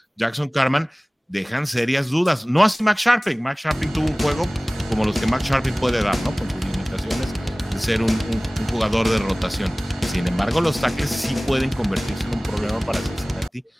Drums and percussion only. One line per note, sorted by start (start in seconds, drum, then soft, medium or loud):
1.77 closed hi-hat medium
2.26 closed hi-hat medium
2.74 closed hi-hat medium
3.22 closed hi-hat medium
3.71 kick medium
3.71 crash medium
3.83 kick medium
3.95 kick medium
3.95 crash medium
4.07 kick medium
4.19 kick medium
4.19 snare loud
4.19 crash medium
4.31 kick medium
4.43 kick medium
4.43 crash medium
4.56 kick medium
4.68 kick medium
4.68 crash medium
4.80 kick medium
4.92 kick medium
4.92 crash medium
5.04 kick medium
5.15 kick medium
5.15 snare loud
5.15 crash medium
5.28 kick medium
5.40 kick medium
5.40 crash medium
5.53 kick medium
5.64 kick medium
5.64 crash medium
5.77 kick medium
5.88 kick medium
5.88 crash medium
6.01 kick medium
6.12 kick medium
6.12 snare loud
6.12 crash medium
6.26 kick medium
6.37 kick medium
6.37 crash medium
6.50 kick medium
6.62 kick medium
6.62 crash medium
6.74 kick medium
6.85 kick medium
6.85 crash medium
6.99 kick medium
7.10 kick medium
7.10 snare loud
7.10 crash medium
7.23 kick medium
7.35 kick medium
7.35 crash medium
7.47 kick medium
7.59 kick medium
7.59 crash medium
7.72 kick medium
7.84 kick medium
7.84 crash medium
7.96 kick medium
8.08 kick medium
8.08 snare loud
8.08 crash medium
8.20 kick medium
8.32 kick medium
8.32 crash medium
8.45 kick medium
8.56 kick medium
8.56 crash medium
8.69 kick loud
8.80 kick medium
8.80 crash medium
8.93 kick medium
9.05 kick medium
9.05 snare loud
9.05 crash medium
9.17 kick medium
9.29 kick medium
9.29 crash medium
9.42 kick medium
9.54 kick medium
9.54 crash medium
9.66 kick medium
9.78 kick medium
9.78 crash medium
9.91 kick medium
10.02 kick medium
10.02 snare loud
10.02 crash medium
10.15 kick medium
10.26 kick medium
10.26 crash medium
10.39 kick medium
10.51 kick medium
10.51 snare medium
10.63 snare medium
10.75 snare medium
10.87 snare medium
10.99 kick medium
10.99 snare medium
11.11 snare medium
11.24 snare loud
11.36 snare medium
11.48 kick medium
11.48 crash medium
11.60 kick medium
11.71 kick medium
11.71 crash medium
11.84 kick medium
11.96 kick medium
11.96 snare loud
11.96 crash medium
12.09 kick medium
12.20 kick medium
12.20 crash medium
12.33 kick medium
12.45 kick medium
12.45 crash medium
12.57 kick medium
12.69 kick medium
12.69 crash medium
12.81 kick medium
12.93 kick medium
12.93 snare loud
12.93 crash medium
13.06 kick medium
13.18 kick medium
13.18 crash medium
13.30 kick medium
13.42 kick medium
13.42 crash medium